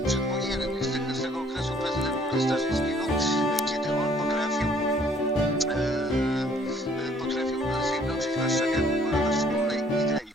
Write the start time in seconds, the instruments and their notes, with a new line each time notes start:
0.03 double bass C2, steel-string acoustic guitar C3 C4 E4 G4 C5, cello G3
0.41 steel-string acoustic guitar C4 E4 G4 C5
0.60 steel-string acoustic guitar E4 G4 C5
0.80 steel-string acoustic guitar C3 E4 G4, cello B3
1.17 steel-string acoustic guitar C4 E4 G4 C5, cello C4
1.56 double bass B1, cello D4
1.75 steel-string acoustic guitar E4 G4 C5
1.94 double bass C2, steel-string acoustic guitar C4 E4 G4 C5
2.13 steel-string acoustic guitar E4 G4 C5
2.32 steel-string acoustic guitar C3 C4 E4 G4 C5, cello E4
2.51 steel-string acoustic guitar E4 G4 C5
2.69 double bass D2, steel-string acoustic guitar A3 D4 F#4 D5
3.08 double bass D2, steel-string acoustic guitar D3 E3 A3 D4 F#4 D5, cello D4
3.46 steel-string acoustic guitar A3 D4 F#4 D5
3.65 steel-string acoustic guitar A3 D4 F#4 D5
3.84 steel-string acoustic guitar D3 E3 A3 D4 F#4 D5, cello D4
4.21 steel-string acoustic guitar A3 D4 F#4 D5
4.61 double bass A1
4.79 steel-string acoustic guitar A3 D4 F#4 D5
4.98 double bass D2, steel-string acoustic guitar A3 D4 F#4 D5
5.17 steel-string acoustic guitar A3 D4 F#4 D5
5.35 double bass A1, steel-string acoustic guitar D3 E3 A3 D4 F#4 D5
5.53 steel-string acoustic guitar A3 D4 F#4 D5
5.73 double bass B1, steel-string acoustic guitar A3 D4 F#4 D5
6.09 double bass C2, steel-string acoustic guitar C3 C4 E4 G4 C5
6.13 cello G3
6.48 steel-string acoustic guitar C4 E4 G4 C5
6.66 steel-string acoustic guitar E4 G4 C5
6.81 cello C4
6.85 steel-string acoustic guitar C3 E4 G4, cello B3
7.23 steel-string acoustic guitar C4 E4 G4 C5, cello C4
7.61 double bass B1, cello D4
7.80 steel-string acoustic guitar E4 G4 C5
7.98 double bass C2, steel-string acoustic guitar C4 E4 G4 C5, cello E4
8.17 steel-string acoustic guitar E4 G4 C5
8.36 steel-string acoustic guitar C3 C4 E4 G4 C5
8.55 steel-string acoustic guitar E4 G4 C5
8.74 double bass D2, steel-string acoustic guitar A3 D4 F#4 D5
9.11 double bass D2, steel-string acoustic guitar D3 E3 A3 D4 F#4 D5, cello D4
9.50 steel-string acoustic guitar A3 D4 F#4 D5, cello B3
9.69 steel-string acoustic guitar A3 D4 F#4 D5
9.88 steel-string acoustic guitar D3 E3 A3 D4 F#4 D5, cello A3